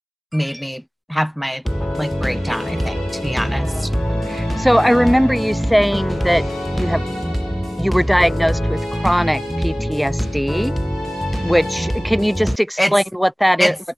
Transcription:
1.65 fingered electric bass F#1, tine electric piano F#3 C#4 E4 G#4 A4 B4, french horn section F#3 A3 E4 F#4 B4, string section C#4 B4 E5, kick, closed hi-hat
1.80 tine electric piano F#3 C#4 E4 G#4 A4 B4
1.95 open hi-hat, muted conga
2.11 fingered electric bass F#1, closed hi-hat
2.23 fingered electric bass F#2, kick, snare, clap, closed hi-hat, high conga
2.51 tine electric piano F#3 C#4 E4 G#4 A4 C#5, open hi-hat, muted conga, low conga
2.68 fingered electric bass E2, closed hi-hat
2.80 muted fingered electric bass stroke, kick, closed hi-hat, muted conga
2.96 fingered electric bass F#2
3.09 open hi-hat
3.25 fingered electric bass B1, closed hi-hat
3.37 fingered electric bass C#2, kick, snare, clap, closed hi-hat, high conga
3.65 fingered electric bass G#1, open hi-hat, high conga
3.81 closed hi-hat
3.93 fingered electric bass A1, french horn section E3 B3 C#4, tine electric piano A3 E4 G#4 B4 C#5, string section E4 C#5 A5, kick, closed hi-hat
4.09 tine electric piano G#3 A3 E4 B4 C#5
4.22 open hi-hat, muted conga
4.38 fingered electric bass A1, closed hi-hat
4.50 fingered electric bass A2, kick, snare, clap, closed hi-hat, high conga
4.78 tine electric piano G#3 A3 E4 B4 E5, open hi-hat, muted conga, low conga
4.95 fingered electric bass E2, closed hi-hat
5.07 muted fingered electric bass stroke, kick, closed hi-hat, muted conga
5.23 fingered electric bass A2
5.36 open hi-hat, low conga
5.52 fingered electric bass A1, closed hi-hat
5.64 kick, snare, high conga
5.81 snare
5.91 fingered electric bass F#1, tine electric piano F#3 C#4 E4 G#4 A4 B4, french horn section F#3 E4 G#4 A4 B4, snare, high conga
6.09 snare
6.19 fingered electric bass F#1, tine electric piano F#3 C#4 E4 G#4 A4 B4, french horn section F#3 A3 E4 F#4 B4, string section F#4 F#5, kick, crash
6.50 open hi-hat, muted conga
6.65 fingered electric bass F#1, closed hi-hat
6.78 fingered electric bass F#2, kick, snare, clap, closed hi-hat, high conga
7.06 open hi-hat, muted conga, low conga
7.23 fingered electric bass E2, closed hi-hat
7.34 kick, closed hi-hat, muted conga
7.51 fingered electric bass F#2
7.63 open hi-hat
7.79 fingered electric bass B1, closed hi-hat
7.92 fingered electric bass C#2, kick, snare, clap, closed hi-hat, high conga
8.19 fingered electric bass G#1, tine electric piano F#3 C#4 E4 G#4 A4 B4, open hi-hat, high conga
8.36 closed hi-hat
8.47 fingered electric bass A1, tine electric piano A3 E4 G#4 B4 C#5, french horn section A3 C#4 G#4, string section G#4 G#5, kick, closed hi-hat
8.77 open hi-hat, muted conga
8.93 fingered electric bass A1, closed hi-hat
9.05 fingered electric bass A2, kick, snare, clap, closed hi-hat, high conga
9.34 open hi-hat, low conga
9.50 fingered electric bass E2, closed hi-hat
9.62 kick, closed hi-hat, muted conga
9.78 fingered electric bass A2
9.91 open hi-hat
10.07 fingered electric bass A1, closed hi-hat
10.19 kick, snare, clap, closed hi-hat, high conga
10.47 fingered electric bass F#1, tine electric piano F#3 C#4 E4 F#4 A4 B4, french horn section F#3 E4 F#4 A4 B4, string section A4 A5, open hi-hat, high conga
10.64 closed hi-hat
10.76 kick, closed hi-hat
11.05 open hi-hat, muted conga
11.21 fingered electric bass F#1, closed hi-hat
11.33 fingered electric bass F#2, kick, snare, clap, closed hi-hat, high conga
11.62 open hi-hat, muted conga, low conga
11.78 fingered electric bass E2, closed hi-hat
11.90 kick, closed hi-hat, muted conga
12.06 fingered electric bass F#2
12.19 open hi-hat
12.35 fingered electric bass F#2, closed hi-hat
12.47 fingered electric bass B1, kick, snare, clap, closed hi-hat, high conga

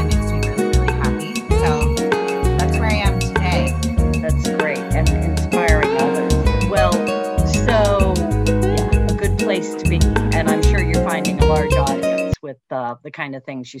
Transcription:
Already playing: fretless electric bass D#2, nylon-string guitar G#4, synth texture C#6
0.10 fretless electric bass G#1, nylon-string guitar G#3 B3 D#4 F#4 G#4, kick, open hi-hat, shaker
0.27 shaker
0.43 cross-stick, open hi-hat, claves
0.56 nylon-string guitar G#3 B3 D#4 F#4 A#4, muted conga, shaker
0.73 fretless electric bass B1, kick, open hi-hat, shaker
0.88 cross-stick, claves, shaker
1.03 nylon-string guitar G#3 B3 D#4 F#4 B4, open hi-hat, muted conga, shaker
1.20 shaker
1.35 open hi-hat, muted conga, claves, shaker
1.49 fretless electric bass D#2, nylon-string guitar F#3 C#4 D#4 F4 A#4, kick, shaker
1.66 open hi-hat, high conga, shaker
1.81 fretless electric bass C#2, claves, shaker
1.96 nylon-string guitar F#3 C#4 D#4 F4 A#4, open hi-hat, muted conga, low conga, shaker
2.12 nylon-string guitar G#4, cross-stick, shaker
2.28 open hi-hat, claves, shaker
2.43 fretless electric bass A#1, nylon-string guitar F#4, kick, shaker
2.58 fretless electric bass D#2, nylon-string guitar F#3 C#4 D#4 G#4 F5, open hi-hat, shaker
2.74 claves, shaker
2.90 open hi-hat, muted conga
3.04 fretless electric bass A#1, nylon-string guitar F#3 C#4 D#4 A#4 F5, kick, shaker
3.21 open hi-hat, claves, shaker
3.36 fretless electric bass D#2, cross-stick, shaker
3.51 nylon-string guitar F#3 C#4 D#4 F4 C5, open hi-hat, high conga, shaker
3.67 claves, shaker
3.83 open hi-hat, high conga, shaker
3.96 fretless electric bass D#2, nylon-string guitar F#3 C#4 D#4 F4 A#4, kick, shaker
4.14 open hi-hat, high conga, claves, shaker
4.29 fretless electric bass C#2, shaker
4.44 nylon-string guitar F#3 C#4 D#4 A#4 F5, open hi-hat, muted conga, low conga, shaker
4.60 cross-stick, claves, shaker
4.76 open hi-hat, shaker
4.91 fretless electric bass A#1, shaker
5.06 fretless electric bass D#2, nylon-string guitar F#3 C#4 D#4 G#4 F5, kick, open hi-hat, claves, shaker
5.22 shaker
5.37 cross-stick, open hi-hat, shaker
5.51 nylon-string guitar F#3 C#4 D#4 F4 G#4 C5, muted conga, claves, shaker
5.68 fretless electric bass A#1, nylon-string guitar F#3 C#4 D#4 F4 G#4, kick, open hi-hat, shaker
5.83 nylon-string guitar A#4, cross-stick, shaker
5.98 nylon-string guitar F#3 C4 C#4 D#4 F4, open hi-hat, muted conga, claves, shaker
6.15 shaker
6.30 fretless electric bass C#2, open hi-hat, muted conga, shaker
6.44 fretless electric bass G#1, nylon-string guitar G#3 B3 D#4 F#4 A#4 B4, kick, shaker
6.61 open hi-hat, low conga, claves, shaker
6.76 fretless electric bass F#1, nylon-string guitar D#5, shaker
6.91 nylon-string guitar G#3 B3 D#4 F#4 A#4, open hi-hat, muted conga, shaker
7.07 nylon-string guitar C#5, claves, shaker
7.24 shaker
7.38 fretless electric bass D#2, kick, low conga, shaker
7.53 fretless electric bass G#1, nylon-string guitar G#3 B3 D#4 F#4 G#4, open hi-hat, claves, shaker
7.69 nylon-string guitar B4, cross-stick, high conga, shaker
7.85 open hi-hat, muted conga
7.99 fretless electric bass D#2, nylon-string guitar G#3 B3 D#4 F#4 B4, kick, high conga, claves, shaker
8.14 nylon-string guitar G#3 B3 D#4 F#4 G#4, open hi-hat, shaker
8.31 fretless electric bass G#1, shaker
8.45 nylon-string guitar G#3 B3 D#4 F#4 B4, open hi-hat, claves, shaker
8.62 nylon-string guitar G#4, shaker
8.78 open hi-hat, low conga, shaker
8.91 fretless electric bass G#1, nylon-string guitar G#3 B3 D#4 F#4 A#4, kick, claves, shaker
9.09 open hi-hat, low conga, shaker
9.23 fretless electric bass F#1, shaker
9.38 nylon-string guitar G#3 B3 D#4 F#4 A#4, open hi-hat, muted conga, claves, shaker
9.55 shaker
9.71 shaker
9.85 fretless electric bass D#2, low conga, claves, shaker
10.00 fretless electric bass G#1, nylon-string guitar G#3 B3 D#4 F#4 G#4, kick, open hi-hat, shaker
10.16 cross-stick, high conga, shaker
10.32 open hi-hat, claves, shaker
10.45 nylon-string guitar G#3 B3 D#4 F#4 G#4 B4, muted conga, high conga, shaker
10.61 fretless electric bass B1, nylon-string guitar G#3 B3 D#4 F#4 G#4, kick, open hi-hat, shaker
10.78 claves, shaker
10.93 nylon-string guitar F#3 C#4 D#4 F4 C5, open hi-hat, muted conga, shaker
11.10 shaker
11.25 open hi-hat, muted conga, low conga, claves, shaker
11.39 fretless electric bass D#2, nylon-string guitar F#3 C#4 D#4 F4 A#4, kick, shaker
11.56 open hi-hat, low conga, shaker
11.70 fretless electric bass C#2, nylon-string guitar C5, claves, shaker
11.86 nylon-string guitar F#3 C#4 D#4 F4 A#4, open hi-hat, muted conga, shaker
12.03 nylon-string guitar D#5, shaker
12.18 claves, shaker

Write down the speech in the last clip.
It makes me really, really happy. So that's, that's where I am today. That's great and inspiring others. Well, so yeah, a good place to be. And I'm sure you're finding a large audience with uh, the kind of things you